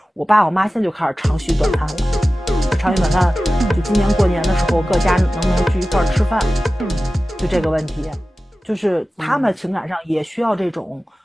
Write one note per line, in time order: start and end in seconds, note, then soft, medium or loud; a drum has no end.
1.24 9.11 F4 medium
1.24 kick loud
1.24 high tom soft
1.24 shaker medium
1.39 9.11 C5 medium
1.39 9.11 G#5 medium
1.39 shaker soft
1.49 1.68 F1 loud
1.49 closed hi-hat medium
1.49 ride medium
1.49 shaker soft
1.64 high tom medium
1.64 shaker soft
1.74 kick loud
1.74 cross-stick loud
1.88 shaker medium
1.98 2.18 F1 medium
1.98 closed hi-hat medium
1.98 ride medium
2.09 9.11 D#5 medium
2.09 high tom soft
2.09 shaker soft
2.23 kick loud
2.23 shaker medium
2.47 2.67 F1 medium
2.47 closed hi-hat medium
2.47 high tom medium
2.47 ride medium
2.47 shaker soft
2.62 shaker soft
2.72 kick loud
2.72 cross-stick loud
2.72 closed hi-hat soft
2.72 shaker medium
2.87 mid tom loud
2.96 3.16 F1 medium
2.96 closed hi-hat medium
2.96 high tom soft
2.96 ride medium
2.96 shaker soft
3.04 shaker soft
3.11 shaker soft
3.21 kick loud
3.21 shaker medium
3.36 high tom medium
3.36 shaker soft
3.46 3.65 F1 loud
3.46 closed hi-hat medium
3.46 ride medium
3.46 shaker soft
3.60 mid tom loud
3.60 shaker soft
3.70 kick loud
3.70 cross-stick loud
3.85 high tom soft
3.85 shaker medium
3.95 4.14 F1 medium
3.95 closed hi-hat loud
3.95 ride medium
4.10 shaker soft
4.19 kick loud
4.19 high tom medium
4.19 shaker medium
4.44 4.63 F1 medium
4.44 closed hi-hat loud
4.44 ride medium
4.44 shaker soft
4.59 shaker soft
4.69 kick loud
4.69 cross-stick loud
4.69 closed hi-hat soft
4.69 mid tom medium
4.69 high tom soft
4.69 shaker medium
4.93 5.13 F1 loud
4.93 closed hi-hat medium
4.93 ride medium
4.93 shaker soft
5.01 shaker soft
5.08 high tom medium
5.08 shaker soft
5.18 kick loud
5.18 shaker soft
5.33 shaker soft
5.42 5.62 F1 loud
5.42 closed hi-hat medium
5.42 ride medium
5.42 shaker soft
5.57 high tom soft
5.57 shaker soft
5.67 kick loud
5.67 cross-stick medium
5.82 shaker medium
5.92 6.11 F1 medium
5.92 closed hi-hat loud
5.92 high tom medium
5.92 ride medium
6.06 shaker soft
6.16 kick loud
6.16 shaker medium
6.41 6.60 F1 medium
6.41 closed hi-hat medium
6.41 high tom medium
6.41 ride medium
6.41 shaker soft
6.55 shaker soft
6.65 kick loud
6.65 cross-stick loud
6.65 closed hi-hat soft
6.65 shaker medium
6.80 mid tom loud
6.80 high tom medium
6.90 7.09 F1 loud
6.90 closed hi-hat medium
6.90 ride medium
6.90 shaker soft
6.97 shaker soft
7.05 shaker soft
7.15 kick loud
7.15 shaker soft
7.29 high tom soft
7.29 shaker soft
7.39 7.59 F1 loud
7.39 closed hi-hat loud
7.39 ride medium
7.39 shaker soft
7.54 mid tom loud
7.54 shaker soft
7.64 kick loud
7.64 cross-stick loud
7.64 high tom medium
7.78 shaker medium
7.88 8.08 F1 medium
7.88 closed hi-hat loud
7.88 ride medium
8.03 shaker soft
8.13 kick loud
8.13 high tom soft
8.13 shaker medium
8.37 8.57 F1 medium
8.37 closed hi-hat medium
8.37 ride medium
8.37 shaker soft
8.52 high tom medium
8.52 shaker soft
8.62 kick loud
8.62 cross-stick loud
8.62 closed hi-hat soft
8.62 mid tom medium
8.62 shaker medium
8.87 9.06 F1 loud
8.87 closed hi-hat loud
8.87 ride medium
8.87 shaker soft
8.94 shaker soft
9.01 high tom soft
9.01 shaker soft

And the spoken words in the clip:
我爸我妈现在就开始长吁短叹了，就长吁短叹。就今年过年的时候，各家能不能聚一块儿吃饭？就这个问题，就是他们情感上也需要这种